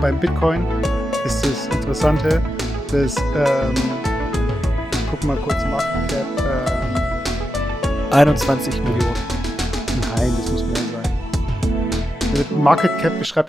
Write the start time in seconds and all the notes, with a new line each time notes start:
Already playing: D2 D3 F#3 A3 E4 F#4 E5
0.12 E4
0.27 D2 F#4
0.41 G#4
0.56 A1 B2 E3 A3 B3 E4 A4 B4
0.71 A4
0.83 C#4 C#5, kick, closed hi-hat
1.00 C#4
1.13 C#5, closed hi-hat
1.29 A1 A3 B3 E4 A4
1.43 A3 B3 C#4 E4 A4, snare, closed hi-hat
1.58 C#4
1.71 A1 E4 B4, kick, closed hi-hat
1.87 D4
2.00 A1 A4, kick, closed hi-hat
2.16 C#4, mid tom
2.31 A1 C#4, kick, closed hi-hat
2.45 E4
2.59 A1 F#4, snare, closed hi-hat
2.74 G#4
2.89 G#1, closed hi-hat
3.03 A4
3.17 A1 A3 B3 C#4 E4 G#4 B4, kick, closed hi-hat
3.33 C#4
3.46 B4, closed hi-hat
3.62 A1 A3 B3 E4 A4
3.76 A3 B3 C#4 E4 A4, snare, closed hi-hat
3.91 C#4
4.04 A1 E4 A4, kick, closed hi-hat
4.20 D4
4.33 A1 G#4, kick, closed hi-hat
4.49 C#4, mid tom
4.64 A1 C#4, kick, closed hi-hat
4.78 E4
4.92 A1 F#4, snare, closed hi-hat
5.07 G#4
5.22 F#1, closed hi-hat
5.36 A4
5.50 E1 A3 B3 C#4 E4 A4 E5, kick, closed hi-hat
5.65 C#4
5.79 E5, closed hi-hat
5.95 E1 A3 B3 E4 A4
6.09 A3 B3 C#4 E4 A4, snare, closed hi-hat
6.24 C#4
6.37 E1 E4 D5, kick, closed hi-hat
6.53 D4
6.66 E1 E5, kick, closed hi-hat
6.82 C#4, mid tom
6.95 E1 C#4 E5, kick, closed hi-hat
7.11 E4
7.25 E1 F#4, snare, closed hi-hat
7.40 G#4
7.54 F#1 D5, closed hi-hat
7.69 A4
7.83 E1 A3 B3 C#4 E4 A4 C#5 G#5, kick, closed hi-hat
7.99 C#4
8.12 C#5, closed hi-hat
8.27 E1 A3 B3 E4 A4, mid tom
8.41 A3 B3 C#4 E4 A4 B4, snare, closed hi-hat
8.57 C#4
8.71 E1 E4, closed hi-hat
8.86 D4, mid tom
8.99 E1 A4, kick, snare, closed hi-hat
9.15 C#4, snare
9.30 E1 C#4, snare, closed hi-hat
9.44 E4, snare
9.59 E1 F#4, snare, closed hi-hat
9.73 G#4, snare
9.88 F#1, snare, closed hi-hat
10.02 A4, snare
10.17 E1 B2 E3 A3 B3 E4 A4, kick, closed hi-hat, crash
10.46 E1, closed hi-hat
10.75 snare, closed hi-hat
11.04 E1, kick, closed hi-hat, cowbell
11.33 E1, kick, closed hi-hat
11.48 mid tom
11.63 E1 A3 B3 E4 A4, kick, closed hi-hat
11.92 E1, snare, closed hi-hat
12.21 E1 A3 B3 E4 A4, snare, closed hi-hat
12.35 snare
12.50 C#3 F#3 A3 C#4 F#4 A4
12.78 E5